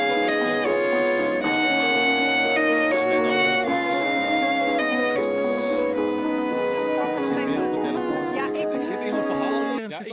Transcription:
0.00 1.40 C#2 medium
0.00 0.16 G#2 medium
0.00 1.41 B3 medium
0.00 1.47 C#4 medium
0.00 0.67 G#4 medium
0.00 1.45 G#4 medium
0.00 3.67 C#5 medium
0.00 0.30 F5 loud
0.11 0.22 B4 medium
0.16 0.56 G#2 medium
0.28 0.40 C#4 medium
0.28 0.67 D#5 loud
0.41 0.82 B3 medium
0.48 0.59 B4 medium
0.65 1.43 F4 medium
0.65 0.78 F4 medium
0.65 1.08 G#4 medium
0.65 1.43 C#5 loud
0.86 0.98 C#4 loud
0.92 1.34 B3 medium
1.06 1.17 B4 medium
1.19 1.45 G#2 medium
1.25 1.37 B4 medium
1.44 3.63 D#2 medium
1.44 3.68 A#3 medium
1.44 1.84 D#4 medium
1.44 1.56 D#4 loud
1.44 3.68 A#4 medium
1.44 2.58 F#5 loud
1.63 1.75 C#5 medium
1.69 2.09 C#4 medium
1.82 2.21 C#4 medium
1.82 1.93 A#4 medium
1.94 2.34 A#2 medium
2.01 2.12 D#4 medium
2.19 2.59 C#4 medium
2.19 2.95 D#4 medium
2.38 2.49 C#5 medium
2.44 2.84 A#2 medium
2.56 2.68 D#4 medium
2.56 2.93 D#5 loud
2.69 3.08 A#3 medium
2.75 2.86 C#5 medium
2.92 3.68 F#4 loud
2.92 3.33 F#4 medium
2.92 3.05 F#4 medium
2.92 3.31 C#5 loud
3.12 3.23 D#4 loud
3.18 3.58 A#3 medium
3.29 3.41 C#5 medium
3.29 3.66 F#5 loud
3.43 3.68 A#2 medium
3.49 3.60 C#5 medium
3.66 5.94 C#2 medium
3.66 8.36 C#4 medium
3.66 3.79 C#4 loud
3.66 4.05 F4 medium
3.66 5.99 G#4 medium
3.66 5.95 C#5 medium
3.66 4.80 F5 loud
3.86 3.97 B4 medium
3.93 4.33 C#4 medium
4.04 4.44 D#4 medium
4.04 4.16 G#4 medium
4.17 4.57 G#2 medium
4.24 4.35 C#4 medium
4.42 4.83 C#4 medium
4.42 4.82 C#4 medium
4.61 4.73 B4 medium
4.67 5.08 G#2 medium
4.79 5.21 B3 medium
4.79 4.92 C#4 loud
4.79 5.18 D#5 loud
4.92 5.34 B3 medium
4.99 5.11 B4 medium
5.16 5.60 G#3 medium
5.16 5.30 F4 medium
5.16 5.60 G#4 medium
5.16 5.96 C#5 loud
5.38 5.50 C#4 loud
5.44 5.87 B3 medium
5.58 6.00 A#3 medium
5.58 5.70 B4 medium
5.70 5.96 G#2 medium
5.78 5.90 B4 medium
5.96 8.32 G#2 medium
5.96 8.36 F#3 medium
5.96 6.70 B3 medium
5.96 6.10 G#4 loud
5.96 7.92 B4 loud
5.96 8.36 D#5 medium
6.18 6.30 F#5 medium
6.24 6.67 D#4 medium
6.38 6.50 D#5 medium
6.51 6.94 D#3 medium
6.58 6.70 G#4 loud
6.77 7.19 D#4 medium
6.77 7.20 D#4 medium
6.97 7.10 F#5 medium
7.04 7.46 D#3 medium
7.17 7.58 C#4 medium
7.17 7.29 G#4 loud
7.30 7.73 B3 medium
7.37 7.49 F#5 medium
7.56 7.98 D#4 medium
7.56 7.99 F#4 medium
7.56 7.69 B4 medium
7.77 7.89 G#4 loud
7.83 8.26 B3 soft
7.96 8.36 F4 medium
7.96 8.09 F#5 medium
8.10 8.36 D#3 medium
8.17 8.28 F#5 medium
8.36 9.78 G#2 medium
8.36 9.78 B3 medium
8.36 8.48 G#4 medium
8.36 9.78 G#4 medium
8.36 9.78 D#5 medium
8.55 8.67 D#5 medium
8.74 9.35 B3 soft
8.74 9.13 B3 medium
8.74 8.86 B4 medium
8.93 9.05 G#4 medium
9.12 9.78 C#4 medium
9.12 9.74 D#4 soft
9.12 9.24 D#5 medium
9.31 9.43 G#5 medium
9.50 9.78 G#4 medium
9.50 9.62 G#4 medium
9.70 9.78 B4 medium

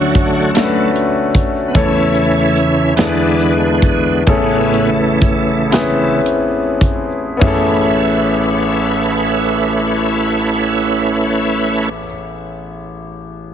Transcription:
0.00 1.71 D2 medium
0.00 0.51 D3 soft
0.00 1.71 D3 medium
0.00 0.92 F#3 medium
0.00 0.32 A3 medium
0.00 0.91 A3 medium
0.00 0.32 C#4 medium
0.00 0.32 D4 medium
0.00 0.32 F#4 medium
0.00 0.51 F#4 medium
0.00 0.33 A4 medium
0.00 0.51 C#5 soft
0.15 kick medium
0.15 closed hi-hat medium
0.54 1.52 A3 medium
0.54 1.52 C#4 medium
0.54 1.52 D4 medium
0.54 1.53 F#4 medium
0.54 0.63 A4 medium
0.54 snare medium
0.54 closed hi-hat medium
0.63 1.56 B4 medium
0.96 closed hi-hat soft
1.35 kick medium
1.35 closed hi-hat medium
1.68 1.75 B3 medium
1.75 2.94 E2 medium
1.75 2.94 C#3 medium
1.75 2.94 E3 medium
1.75 2.73 A3 medium
1.75 2.59 A3 medium
1.75 2.73 C#4 medium
1.75 2.54 C#4 soft
1.75 2.74 E4 medium
1.75 2.94 E4 medium
1.75 2.74 A4 medium
1.75 2.74 C#5 medium
1.75 kick loud
1.75 closed hi-hat medium
2.15 closed hi-hat soft
2.55 2.94 C#4 loud
2.55 closed hi-hat medium
2.96 4.24 E2 medium
2.96 4.24 D3 medium
2.96 3.53 E3 medium
2.96 4.24 E3 medium
2.96 4.24 G#3 medium
2.96 4.23 B3 medium
2.96 4.02 B3 medium
2.96 3.54 D4 medium
2.96 4.02 D4 medium
2.96 4.02 E4 medium
2.96 4.03 G#4 medium
2.96 snare medium
2.96 closed hi-hat medium
3.00 3.06 A4 medium
3.07 4.06 B4 medium
3.39 closed hi-hat soft
3.82 kick medium
3.82 closed hi-hat medium
4.27 7.38 A1 medium
4.27 4.90 A2 soft
4.27 7.38 A2 medium
4.27 6.22 C#3 medium
4.27 6.22 E3 medium
4.27 6.21 A3 medium
4.27 5.42 B3 medium
4.27 4.90 B3 soft
4.27 5.42 C#4 medium
4.27 4.90 C#4 medium
4.27 5.43 E4 medium
4.27 5.43 G#4 medium
4.27 5.43 A4 medium
4.27 kick loud
4.27 closed hi-hat medium
4.74 closed hi-hat soft
5.22 kick medium
5.22 closed hi-hat medium
5.71 7.05 B3 medium
5.71 5.80 C4 soft
5.71 7.06 E4 medium
5.71 7.06 G#4 medium
5.71 7.07 B4 medium
5.71 snare medium
5.71 closed hi-hat medium
5.78 7.09 C#4 medium
6.26 closed hi-hat soft
6.81 kick medium
6.81 closed hi-hat medium
7.37 12.00 B3 medium
7.37 12.02 C#4 medium
7.41 12.04 A1 medium
7.41 11.89 A3 medium
7.41 11.89 C#4 medium
7.41 12.05 E4 medium
7.41 11.89 E4 medium
7.41 12.06 G#4 medium
7.41 11.89 B4 medium
7.41 kick medium
7.41 floor tom medium
7.46 12.09 A4 medium

